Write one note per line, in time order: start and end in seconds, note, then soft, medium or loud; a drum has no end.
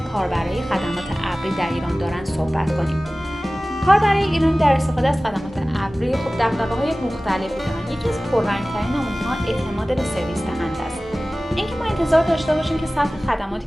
0.00 0.31 C2 medium
0.00 0.17 C4 medium
0.00 0.11 E4 medium
0.16 0.40 A3 medium
0.16 snare soft
0.16 closed hi-hat medium
0.35 1.04 C2 loud
0.35 0.59 B3 medium
0.35 0.52 D4 medium
0.35 kick loud
0.35 closed hi-hat medium
0.55 0.72 C4 medium
0.55 0.78 C4 medium
0.55 closed hi-hat medium
0.74 0.91 D4 medium
0.74 0.95 D4 medium
0.74 snare medium
0.74 closed hi-hat medium
0.93 1.10 C4 medium
0.93 1.04 D4 medium
0.93 closed hi-hat medium
1.12 1.30 C2 medium
1.12 1.29 E4 medium
1.12 2.06 E4 medium
1.12 kick medium
1.12 closed hi-hat medium
1.31 1.48 C4 medium
1.31 closed hi-hat medium
1.51 1.68 D4 medium
1.51 snare loud
1.51 closed hi-hat medium
1.69 1.88 C2 medium
1.69 1.86 C4 medium
1.69 kick medium
1.69 closed hi-hat medium
1.89 2.07 G2 medium
1.89 2.22 G4 medium
1.89 kick loud
1.89 closed hi-hat medium
2.08 2.17 C2 medium
2.08 kick medium
2.08 snare soft
2.08 closed hi-hat medium
2.28 2.97 D#2 medium
2.28 2.44 D#4 medium
2.28 kick loud
2.28 closed hi-hat medium
2.47 2.80 G4 medium
2.47 closed hi-hat medium
2.67 3.06 D#4 medium
2.67 snare loud
2.67 closed hi-hat medium
2.86 3.19 D#4 medium
2.86 snare soft
2.86 closed hi-hat medium
3.05 3.44 F4 medium
3.05 closed hi-hat medium
3.24 3.41 D4 medium
3.24 closed hi-hat medium
3.43 3.60 D#4 medium
3.43 4.03 G4 loud
3.43 snare loud
3.43 closed hi-hat medium
3.63 3.96 F4 medium
3.63 snare soft
3.63 closed hi-hat medium
3.82 4.17 D#2 medium
3.82 kick medium
3.82 closed hi-hat medium
4.01 4.20 F4 medium
4.01 snare soft
4.01 closed hi-hat medium
4.21 4.89 D#2 medium
4.21 4.94 D#4 medium
4.21 4.37 D#4 medium
4.21 kick loud
4.21 closed hi-hat medium
4.40 4.57 D4 medium
4.40 closed hi-hat medium
4.59 4.76 D#4 medium
4.59 snare loud
4.59 closed hi-hat medium
4.79 4.95 D4 medium
4.79 closed hi-hat medium
4.98 5.15 D#2 medium
4.98 5.14 D#4 medium
4.98 kick medium
4.98 snare soft
4.98 closed hi-hat medium
5.17 5.34 C4 medium
5.17 closed hi-hat medium
5.36 5.53 D4 medium
5.36 snare loud
5.36 closed hi-hat medium
5.55 5.73 D#2 medium
5.55 5.72 C4 medium
5.55 kick medium
5.55 closed hi-hat medium
5.75 5.92 A#1 medium
5.75 6.08 G4 medium
5.75 kick medium
5.75 snare soft
5.75 closed hi-hat medium
5.94 6.03 D#2 medium
5.94 kick medium
5.94 closed hi-hat medium
6.13 6.82 A#1 medium
6.13 8.02 F3 medium
6.13 8.02 A#3 medium
6.13 6.30 D4 medium
6.13 8.02 D4 medium
6.13 6.55 E4 medium
6.13 kick loud
6.13 closed hi-hat medium
6.33 6.65 G4 medium
6.33 snare soft
6.33 closed hi-hat medium
6.52 6.92 D4 medium
6.52 snare loud
6.52 closed hi-hat medium
6.71 7.04 F4 medium
6.71 closed hi-hat medium
6.90 7.09 C4 medium
6.90 snare soft
6.90 closed hi-hat medium
7.09 7.32 A#3 medium
7.09 7.26 C4 medium
7.09 closed hi-hat medium
7.29 7.58 C4 medium
7.29 7.45 D4 medium
7.29 snare loud
7.29 closed hi-hat medium
7.48 7.80 E4 medium
7.48 closed hi-hat medium
7.59 7.89 D4 medium
7.67 8.01 A#1 medium
7.67 kick medium
7.67 closed hi-hat medium
7.87 8.08 A#3 medium
7.87 closed hi-hat medium
8.05 8.74 A#1 medium
8.05 9.93 F3 medium
8.05 9.94 A#3 medium
8.05 8.27 C4 loud
8.05 8.21 D4 medium
8.05 9.94 D4 medium
8.05 9.94 F4 medium
8.05 kick loud
8.05 closed hi-hat medium
8.24 8.41 C4 medium
8.24 8.46 D4 medium
8.24 closed hi-hat medium
8.44 8.60 D4 medium
8.44 8.63 E4 medium
8.44 snare loud
8.44 closed hi-hat medium
8.63 8.80 C4 medium
8.63 8.85 E4 medium
8.63 snare soft
8.63 closed hi-hat medium
8.82 8.99 A#1 medium
8.82 8.99 D4 medium
8.82 9.79 F4 loud
8.82 kick loud
8.82 closed hi-hat medium
9.02 9.18 C4 medium
9.02 snare soft
9.02 closed hi-hat medium
9.20 9.37 D4 medium
9.20 snare loud
9.20 closed hi-hat medium
9.40 9.57 A#1 medium
9.40 9.56 C4 medium
9.40 kick medium
9.40 snare soft
9.40 closed hi-hat medium
9.59 9.76 F2 medium
9.59 9.92 G4 medium
9.59 kick loud
9.59 closed hi-hat medium
9.78 9.87 A1 medium
9.78 kick medium
9.78 closed hi-hat medium
9.97 10.66 D2 medium
9.97 11.85 E3 medium
9.97 11.86 A3 medium
9.97 10.14 D4 medium
9.97 11.86 D4 medium
9.97 10.39 D4 loud
9.97 11.86 E4 medium
9.97 kick loud
9.97 closed hi-hat medium
10.17 10.49 F#4 medium
10.17 closed hi-hat medium
10.36 10.79 C4 medium
10.36 snare loud
10.36 closed hi-hat medium
10.55 10.88 E4 medium
10.55 closed hi-hat medium
10.74 10.97 B3 medium
10.74 closed hi-hat medium
10.93 11.16 A3 medium
10.93 11.09 C4 medium
10.93 snare soft
10.93 closed hi-hat medium
11.12 11.35 C4 medium
11.12 11.29 D4 medium
11.12 snare loud
11.12 closed hi-hat medium
11.32 11.74 D4 medium
11.32 11.65 E4 medium
11.32 closed hi-hat medium
11.51 11.85 D2 medium
11.51 kick loud
11.51 closed hi-hat medium
11.71 13.30 C4 medium
11.71 snare soft
11.71 closed hi-hat medium
11.89 12.58 C2 loud
11.89 13.30 G3 medium
11.89 12.06 D4 medium
11.89 13.30 D4 medium
11.89 13.30 E4 medium
11.89 13.30 B4 medium
11.89 kick loud
11.89 closed hi-hat medium
12.08 12.25 C4 medium
12.08 closed hi-hat medium
12.27 12.44 D4 medium
12.27 snare loud
12.27 closed hi-hat medium
12.46 12.63 C4 medium
12.46 closed hi-hat medium
12.65 12.83 C2 medium
12.65 12.82 E4 medium
12.65 kick loud
12.65 closed hi-hat medium
12.84 13.01 C4 medium
12.84 closed hi-hat medium
13.03 13.20 D4 medium
13.03 snare loud
13.03 closed hi-hat medium
13.23 13.30 C2 medium
13.23 13.30 C4 medium
13.23 kick medium
13.23 closed hi-hat medium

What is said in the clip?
کاربرای خدمات ابری در ایران دارن صحبت کنیم. کاربرای ایران در استفاده از خدمات ابری خب دقدقه های مختلفی دارن. یکی از پررنگترین اونها اعتماد به سرویس دهنده است. اینکه ما انتظار داشته باشیم که سطح خدماتی